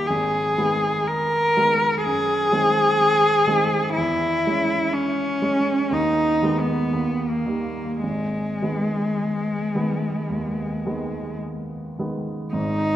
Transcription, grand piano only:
0.10 G#1
0.58 D#3 G#3 B3
1.57 D#3 G#3 B3
2.05 F#2
2.52 D#3 G#3 C4
3.47 D#3 G#3 C4
3.97 E2
4.47 G#3 C#4
5.42 G#3 C#4
5.91 D#2
6.42 D#3 G#3 B3
6.93 D#2
7.46 D#3 G3 A#3
8.03 G#1
8.62 D#3 G#3 B3
9.75 D#3 G#3 B3
10.30 D#2
10.86 D#3 G#3 B3
11.99 D#3 G#3 B3
12.53 G#1 G#2

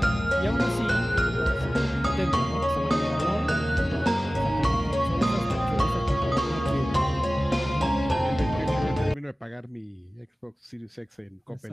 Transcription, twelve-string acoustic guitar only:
0.02 A#3
0.31 C#4
0.60 F4
0.89 C4
1.18 A#3
1.47 C#4
1.76 A#3
2.04 C#4
2.33 A#3
2.62 C#4
2.91 D#4
3.20 C4
3.49 A#3
3.78 C#4
4.06 A#3
4.35 C#4
4.64 A#3
4.93 C#4
5.22 F4
5.51 C4
5.79 A#3
6.08 C#4
6.37 A#3
6.66 C#4
6.95 C4
7.23 C#4
7.52 F4
7.81 C#4
8.10 C4
8.39 D#4
8.68 C4
8.97 D#4

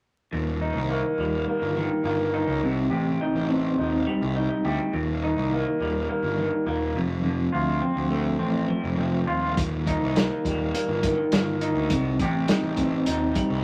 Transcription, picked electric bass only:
0.32 D#1
0.74 C2
1.18 D#1
1.62 G1
2.04 G1
2.47 C#2
2.63 C2
2.91 A1
3.35 A1
3.79 D#1
4.22 C2
4.64 D2
4.93 D#1
5.37 C2
5.80 D#1
6.23 G1
6.66 D#1
6.95 F1
7.54 D2
7.96 D2
8.40 A1
8.83 F1
8.97 F1
9.28 D#1
9.57 D#1
10.01 C2
10.45 D#1
10.88 G1
11.32 G1
11.74 D2
11.91 C2
12.19 A1
12.62 A1
13.07 D#1
13.50 C2

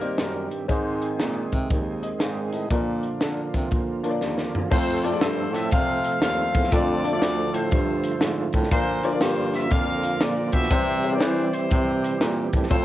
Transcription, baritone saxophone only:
Already playing: G2
0.18 F#2
0.50 G2
0.69 G#2
1.18 A#2
1.53 C3
1.70 D#2
2.20 G#2
2.53 A2
2.71 A#2
3.21 D3
3.54 C3
3.72 A#2
4.04 A#2
4.22 D#2
4.71 F2
5.22 G2
5.53 A2
5.72 C3
6.21 D#2
6.55 E2
6.72 F2
7.21 D2
7.53 A2
7.72 G2
8.21 G#2
8.54 A2
8.71 A#2
9.21 G2
9.71 F2
10.20 A#2
10.53 B2
10.71 C3
11.20 E3
11.71 C3
12.20 A#2
12.54 A2
12.70 F2

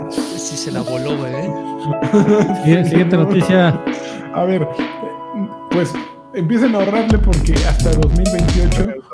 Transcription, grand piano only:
Already playing: C#4 E4 A4 E5
3.41 C#4 G#4 B4 E5

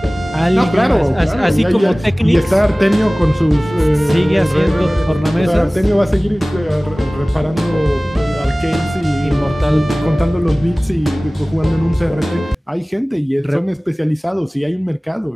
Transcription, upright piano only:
0.03 A3 C4 F4 C5
1.47 A3 C4 F4 C5
2.34 A3 C4 F4 C5
2.77 A3 C4 F4 C5
3.07 A3 C4 F4 C5
4.66 A3 D4 F4 D5
5.09 A3 D4 F4 D5
5.38 A3 D4 F4 F5
6.40 C6
6.69 D6
6.84 A5
6.98 A3 C4 F4 C5
7.40 A3 C4 F4 D5
7.71 A3 C4 F4 C5
9.30 A3 D4 F4 D5
9.73 A3 D4 F4 D5
10.02 A3 D4 F4 C#5
10.10 D5
11.63 A3 C4 F4 C5
12.07 A3 C4 F4 C5
12.36 A3 C4 F4 A4

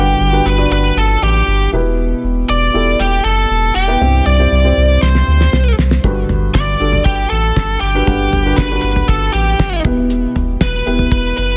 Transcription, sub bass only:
Already playing: G1
0.20 G1
0.45 G1
0.71 G1
0.96 G1
1.22 A1
1.47 G1
1.73 E1
2.24 E1
2.49 E1
2.74 E1
2.99 E1
3.25 F#1
3.50 E1
3.75 E1
4.01 C2
4.26 C2
4.51 C2
4.77 C2
5.02 C2
5.28 D2
5.53 C2
5.78 C2
6.04 G1
6.29 G1
6.55 G1
6.80 G1
7.05 G1
7.31 A1
7.57 G1
7.82 G1
8.08 G1
8.33 G1
8.58 G1
8.83 G1
9.09 G1
9.34 A1
9.60 G1
9.85 E1
10.36 E1
10.61 E1
10.87 E1
11.12 E1
11.38 F#1

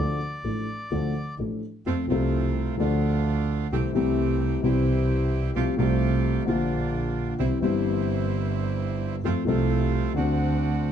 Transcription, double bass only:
Already playing: D2
0.44 A1
0.91 D2
1.38 A1
1.86 F2
2.09 C2
2.79 D2
3.72 C2
3.95 C2
4.64 C2
5.55 C2
5.78 C2
6.47 A#1
7.39 C2
7.62 G1
9.24 F2
9.47 C2
10.15 D2

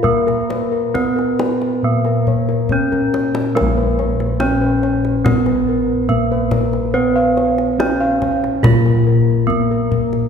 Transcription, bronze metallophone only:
0.04 A#3
0.94 B3
1.85 A#3
2.72 C#4
3.55 A#3
4.40 C#4
5.25 B3
6.09 A#3
6.94 B3
7.80 C#4
8.63 F4
9.47 A#3

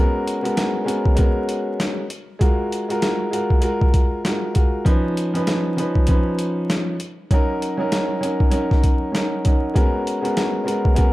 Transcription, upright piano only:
Already playing: G#3 B3 C#4 F#4 A#4
0.42 G#3 B3 C#4 F#4 A#4
0.84 G#3 B3 C#4 F#4 A#4
1.15 G#3 B3 C#4 F#4 A#4
2.39 G#3 F4 F#4 A#4
2.89 G#3 F4 F#4 A#4
3.31 G#3 F4 F#4 A#4
3.61 G#3 F4 F#4 A#4
4.24 G#3 F4 F#4 A#4
4.54 G#3 F4 F#4 A#4
4.85 F3 C#4 D#4 B4
5.34 F3 C#4 D#4 B4
5.77 F3 C#4 D#4 B4
6.08 F3 C#4 D#4 B4
7.31 F#3 C#4 D#4 A#4
7.77 F#3 C#4 D#4 A#4
8.21 F#3 C#4 D#4 A#4
8.50 F#3 C#4 D#4 A#4
9.12 F#3 C#4 D#4 A#4
9.44 F#3 C#4 D#4 A#4
9.74 G#3 B3 C#4 F#4 A#4
10.21 G#3 B3 C#4 F#4 A#4
10.64 G#3 B3 C#4 F#4 A#4
10.95 G#3 B3 C#4 F#4 A#4

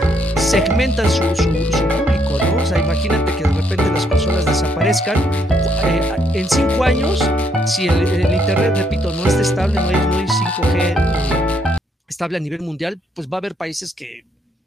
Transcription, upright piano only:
0.36 C#4 E4 A4
1.05 C#4 E4 A4
1.73 C#4 E4 A4
2.41 C#4 E4 A4
3.09 D4 F#4 A4
3.78 D4 F#4 A4
4.46 D4 F#4 A4
5.15 D4 F#4 A4
5.83 C#4 E4 A4
6.51 C#4 E4 A4
7.20 D4 F#4 A4
7.88 D4 F#4 B4
8.57 D4 G4 B4
9.25 D4 G4 B4
9.94 D4 F#4 A4
10.63 D4 F#4 B4
11.31 C#4 E4 A4

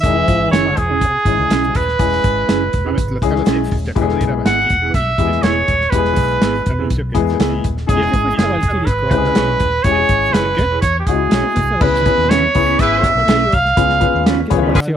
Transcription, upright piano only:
0.05 G#3 C#4 D#4 G#4
0.11 E4
1.26 G#3 C#4 E4 G#4
1.99 G#3 C#4 E4 G#4
3.22 G#3 C#4 E4 G#4
3.95 G#3 B3 E4 G4
4.01 G#4
5.18 G#3 B3 E4 G4
5.24 G#4
5.92 G#3 B3 E4 G4
5.98 G#4
7.14 G#3 B3 E4 G#4
7.87 G#3 C#4 D#4 G#4
7.93 E4
9.10 G#3 C#4 E4 G4
9.17 G#4
9.85 G#3 C#4 E4 G4
9.91 G#4
11.08 G#3 C#4 D#4 F#4
11.14 E4
11.81 B3 C#4 E4 G#4 B4
12.05 B3 C#4 E4 G#4 B4
12.55 B3 C#4 E4 G#4 B4
13.77 B3 C#4 F4 G#4 B4
14.00 B3 C#4 F4 G#4 B4
14.50 B3 C#4 E4 G#4 C#5
14.56 F4

